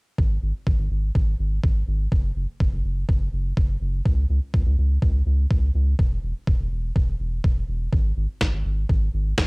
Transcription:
0.18 0.38 G#1 medium
0.18 kick loud
0.42 0.52 G#1 medium
0.67 0.77 G#1 medium
0.67 kick loud
0.79 0.89 G#1 medium
0.91 1.11 G#1 medium
1.15 1.35 G#1 loud
1.15 kick loud
1.39 1.59 G#1 medium
1.64 1.83 G#1 medium
1.64 kick loud
1.88 2.07 G#1 medium
2.12 2.32 F#1 medium
2.12 kick loud
2.36 2.46 F#1 medium
2.60 2.70 F#1 medium
2.60 kick loud
2.72 2.82 F#1 medium
2.84 3.04 F#1 medium
3.09 3.29 F#1 medium
3.09 kick loud
3.33 3.53 F#1 medium
3.57 3.77 F#1 medium
3.57 kick loud
3.81 4.01 F#1 medium
4.05 4.25 C#2 medium
4.05 kick loud
4.30 4.40 C#2 medium
4.54 4.64 C#2 medium
4.54 kick loud
4.66 4.76 C#2 medium
4.78 4.98 C#2 medium
5.02 5.22 C#2 loud
5.02 kick loud
5.26 5.46 C#2 medium
5.51 5.70 C#2 medium
5.51 kick loud
5.75 5.95 C#2 medium
5.99 6.19 E1 medium
5.99 kick loud
6.23 6.33 E1 medium
6.47 6.57 E1 medium
6.47 kick loud
6.60 6.69 E1 medium
6.72 6.91 E1 medium
6.96 7.16 E1 medium
6.96 kick loud
7.20 7.40 E1 medium
7.44 7.64 E1 medium
7.44 kick loud
7.68 7.88 E1 medium
7.93 8.12 G#1 medium
7.93 kick loud
8.17 8.27 G#1 medium
8.41 8.51 G#1 medium
8.41 kick loud
8.41 snare loud
8.53 8.63 G#1 medium
8.65 8.85 G#1 medium
8.89 9.09 G#1 loud
8.89 kick loud
9.14 9.33 G#1 medium
9.38 9.47 G#1 medium
9.38 kick loud
9.38 snare loud

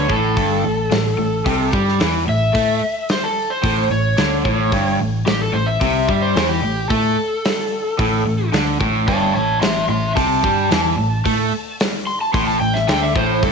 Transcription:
0.09 0.35 A1 medium
0.09 0.36 A2 medium
0.09 1.70 A4 medium
0.09 kick loud
0.37 0.62 G1 medium
0.37 0.63 G2 medium
0.37 kick medium
0.37 open hi-hat soft
0.63 0.89 A1 medium
0.63 0.85 A2 medium
0.91 1.17 A1 medium
0.91 1.13 A2 medium
0.91 snare loud
0.91 open hi-hat medium
1.18 1.44 A1 medium
1.18 1.40 A2 medium
1.46 1.71 C2 medium
1.46 1.72 C3 loud
1.46 kick loud
1.46 open hi-hat medium
1.71 1.98 G2 medium
1.71 1.99 G3 loud
1.71 kick loud
1.88 snare soft
1.99 2.26 E2 medium
1.99 2.26 E3 loud
1.99 snare loud
1.99 open hi-hat medium
2.27 2.53 A1 medium
2.27 2.49 A2 medium
2.27 3.08 E5 loud
2.53 2.80 A2 medium
2.53 2.80 A3 medium
2.53 kick medium
2.53 open hi-hat medium
3.09 3.23 C5 medium
3.09 snare loud
3.09 open hi-hat medium
3.24 3.50 A4 medium
3.50 3.90 C5 medium
3.63 3.89 A1 medium
3.63 3.90 A2 loud
3.63 kick loud
3.63 open hi-hat medium
3.91 4.16 A1 medium
3.91 4.13 A2 medium
3.91 4.97 C#5 medium
4.17 4.43 D2 medium
4.17 4.44 D3 loud
4.17 snare loud
4.17 open hi-hat medium
4.45 4.71 A1 medium
4.45 4.72 A2 loud
4.45 kick loud
4.72 4.98 G1 medium
4.72 4.99 G2 medium
4.72 kick medium
4.72 open hi-hat soft
4.99 5.25 A1 medium
4.99 5.21 A2 medium
5.26 5.52 A1 medium
5.26 5.48 A2 medium
5.26 5.40 G4 medium
5.26 snare loud
5.26 open hi-hat medium
5.42 5.54 A4 medium
5.53 5.79 A1 medium
5.53 5.75 A2 medium
5.53 5.67 C5 medium
5.66 6.20 E5 medium
5.81 6.07 C2 medium
5.81 6.08 C3 loud
5.81 kick loud
5.81 open hi-hat medium
6.08 6.34 G2 medium
6.08 6.35 G3 medium
6.08 kick loud
6.22 6.48 C5 medium
6.35 6.61 E2 medium
6.35 6.62 E3 medium
6.35 snare loud
6.35 open hi-hat medium
6.49 6.89 G4 medium
6.62 6.88 A1 medium
6.62 6.85 A2 medium
6.90 7.16 A2 medium
6.90 7.17 A3 loud
6.90 8.49 A4 medium
6.90 kick medium
6.90 open hi-hat medium
7.45 snare loud
7.45 open hi-hat medium
7.99 8.24 A1 medium
7.99 8.25 A2 medium
7.99 kick loud
7.99 open hi-hat medium
8.26 8.51 A1 medium
8.26 8.48 A2 medium
8.53 8.78 D2 medium
8.53 8.80 D3 medium
8.53 snare loud
8.53 open hi-hat medium
8.80 9.06 A1 medium
8.80 9.07 A2 medium
8.80 kick loud
9.07 9.33 G1 medium
9.07 9.34 G2 medium
9.07 9.34 C#5 medium
9.07 9.35 A5 medium
9.07 kick loud
9.07 open hi-hat soft
9.34 9.60 A1 medium
9.34 9.56 A2 medium
9.34 9.60 C#5 medium
9.34 9.61 A5 medium
9.61 9.87 A1 medium
9.61 9.84 A2 medium
9.61 9.87 E5 medium
9.61 9.88 C6 medium
9.61 snare loud
9.61 open hi-hat soft
9.89 10.14 A1 medium
9.89 10.11 A2 medium
9.89 10.14 E5 medium
9.89 10.15 C6 medium
10.16 10.42 C2 medium
10.16 10.42 C3 medium
10.16 11.75 A5 loud
10.16 kick loud
10.16 open hi-hat medium
10.43 10.69 G2 medium
10.43 10.70 G3 loud
10.43 kick loud
10.69 10.96 E2 medium
10.69 10.97 E3 loud
10.69 snare loud
10.69 open hi-hat medium
10.97 11.23 A1 medium
10.97 11.20 A2 medium
11.25 11.51 A2 medium
11.25 11.52 A3 loud
11.25 kick medium
11.25 open hi-hat medium
11.80 snare loud
11.80 open hi-hat medium
12.07 12.20 C6 medium
12.21 12.33 A5 medium
12.34 12.59 A1 medium
12.34 12.60 A2 loud
12.34 12.47 C6 loud
12.34 kick loud
12.34 open hi-hat medium
12.47 12.60 A5 loud
12.60 12.86 A1 medium
12.60 12.83 A2 medium
12.60 12.74 G5 medium
12.74 12.87 E5 medium
12.74 snare soft
12.88 13.14 D2 medium
12.88 13.15 D3 loud
12.88 13.01 G5 medium
12.88 snare loud
12.88 open hi-hat medium
13.02 13.15 E5 medium
13.15 13.41 A1 medium
13.15 13.42 A2 loud
13.15 13.42 C5 loud
13.15 kick loud
13.43 13.51 G1 medium
13.43 13.51 G2 loud
13.43 13.51 A4 loud
13.43 kick loud
13.43 open hi-hat medium

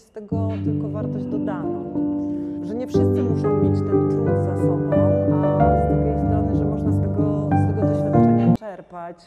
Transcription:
0.32 2.91 G2 soft
0.66 1.91 D3 soft
1.00 2.25 B3 soft
1.32 1.94 D4 soft
1.63 2.92 F4 soft
1.95 2.92 D4 soft
2.94 3.60 G2 soft
2.94 4.24 B3 soft
2.94 3.46 G4 medium
3.29 3.92 D3 soft
3.44 3.96 G#4 medium
3.62 4.26 G2 soft
3.92 4.61 D3 soft
3.92 4.24 G4 medium
4.26 4.94 G2 soft
4.26 5.54 F4 soft
4.26 4.58 B4 medium
4.59 5.26 D3 soft
4.59 4.94 B4 medium
4.92 6.20 G2 soft
4.92 5.42 D5 medium
5.28 5.88 D3 soft
5.43 5.60 D5 medium
5.59 8.11 D2 soft
5.59 6.84 B4 soft
5.59 6.83 F5 medium
5.90 6.52 D3 soft
6.23 6.84 G2 soft
6.54 7.17 D3 soft
6.86 7.50 G2 soft
7.18 7.81 D3 soft
7.51 8.13 G2 soft
7.51 7.81 G5 medium
7.82 8.14 D3 soft
7.82 8.12 D5 soft
8.13 8.56 A#2 soft
8.13 8.56 A#3 soft
8.13 8.53 F4 medium
8.47 8.56 F3 soft

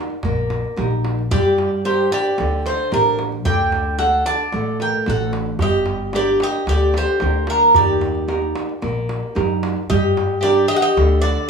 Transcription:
0.00 0.13 D#4 soft
0.00 0.14 G4 soft
0.00 0.14 A#4 medium
0.10 darbuka tek soft
0.23 0.62 A#1 medium
0.23 0.76 A#3 medium
0.23 darbuka tek medium
0.23 darbuka dum medium
0.37 darbuka tek soft
0.50 darbuka tek medium
0.64 darbuka tek soft
0.76 1.34 A#1 loud
0.76 1.20 D#4 medium
0.76 1.20 G4 soft
0.76 1.21 A#4 medium
0.76 darbuka tek medium
0.91 darbuka tek soft
1.05 darbuka tek medium
1.19 darbuka tek soft
1.31 2.07 G2 medium
1.31 1.83 G3 medium
1.31 1.81 G4 medium
1.31 1.81 D5 loud
1.31 darbuka dum loud
1.58 darbuka tek medium
1.84 2.28 D4 soft
1.84 2.28 G4 soft
1.84 2.10 G4 medium
1.84 2.28 A#4 medium
1.84 2.12 C5 medium
1.84 darbuka tek medium
2.12 2.63 G4 medium
2.12 2.66 D5 loud
2.12 darbuka tek medium
2.38 2.77 D2 medium
2.38 2.90 D3 medium
2.38 darbuka tek medium
2.66 2.92 D#4 medium
2.66 2.93 C5 medium
2.66 darbuka tek medium
2.92 3.46 A1 loud
2.92 3.35 D4 medium
2.92 3.18 D4 medium
2.92 3.35 G4 soft
2.92 3.35 A#4 medium
2.92 3.18 A#4 medium
2.92 darbuka tek medium
3.06 darbuka tek soft
3.19 darbuka tek medium
3.32 darbuka tek soft
3.45 4.21 D2 loud
3.45 3.98 D3 medium
3.45 3.96 D5 medium
3.45 3.95 G5 medium
3.45 darbuka dum medium
3.72 darbuka tek medium
3.98 4.42 D4 medium
3.98 4.42 F#4 soft
3.98 4.24 A4 medium
3.98 4.42 A4 medium
3.98 4.26 F#5 medium
3.98 darbuka tek medium
4.26 4.76 D5 medium
4.26 4.76 A5 loud
4.26 darbuka tek medium
4.53 4.91 A1 medium
4.53 5.05 A3 medium
4.53 darbuka tek medium
4.80 5.05 A#4 medium
4.80 5.08 G5 medium
4.80 darbuka tek medium
5.06 5.59 A1 loud
5.06 5.50 D4 medium
5.06 5.50 F#4 soft
5.06 5.50 A4 medium
5.06 5.32 A4 medium
5.06 5.33 F#5 medium
5.06 darbuka tek medium
5.20 darbuka tek soft
5.33 darbuka tek medium
5.46 darbuka tek soft
5.59 6.35 G1 loud
5.59 6.13 G3 medium
5.59 6.10 G4 medium
5.59 6.11 D#5 loud
5.59 darbuka dum loud
5.86 darbuka tek medium
6.13 6.57 D4 medium
6.13 6.57 G4 soft
6.13 6.39 G4 medium
6.13 6.57 A#4 medium
6.13 6.40 D5 loud
6.13 darbuka tek medium
6.40 6.66 G4 medium
6.40 6.69 D#5 loud
6.40 darbuka tek medium
6.67 7.05 D2 medium
6.67 7.20 D3 medium
6.67 6.93 G4 medium
6.67 6.96 D5 medium
6.67 darbuka tek medium
6.94 7.45 G4 medium
6.94 7.49 C5 medium
6.94 darbuka tek medium
7.20 7.76 D2 loud
7.20 7.64 D4 medium
7.20 7.64 G4 medium
7.20 7.64 A#4 medium
7.20 darbuka tek medium
7.34 darbuka tek soft
7.47 7.74 D4 medium
7.47 7.74 A#4 medium
7.47 darbuka tek medium
7.61 darbuka tek soft
7.75 8.51 D#2 loud
7.75 8.27 D#3 medium
7.75 9.33 G4 medium
7.75 9.32 D5 medium
7.75 darbuka dum loud
8.01 darbuka tek medium
8.15 darbuka tek soft
8.28 8.71 D#4 soft
8.28 8.71 G4 soft
8.28 8.71 A#4 medium
8.28 darbuka tek medium
8.42 darbuka tek soft
8.56 darbuka tek medium
8.69 darbuka tek soft
8.82 9.20 A#1 medium
8.82 9.34 A#3 medium
8.82 darbuka tek medium
9.09 darbuka tek medium
9.35 9.74 F#2 loud
9.35 9.79 D#4 medium
9.35 9.79 G4 soft
9.35 9.78 A#4 medium
9.35 darbuka tek medium
9.49 darbuka tek soft
9.63 darbuka tek medium
9.76 darbuka tek soft
9.90 10.65 G2 loud
9.90 10.42 G3 medium
9.90 10.40 G4 medium
9.90 10.42 D#5 medium
9.90 darbuka dum medium
10.17 darbuka tek medium
10.41 10.86 D4 medium
10.41 10.67 G4 medium
10.41 10.86 G4 medium
10.41 10.87 A#4 medium
10.41 10.68 D5 loud
10.41 darbuka tek medium
10.68 10.75 G4 medium
10.68 10.76 D#5 loud
10.75 10.82 A4 medium
10.75 10.82 F#5 loud
10.81 11.19 G4 medium
10.81 11.20 D#5 loud
10.97 11.35 D2 medium
10.97 11.49 D3 medium
10.97 darbuka tek medium
11.21 11.48 F#4 medium
11.21 11.48 D5 medium
11.21 darbuka tek medium

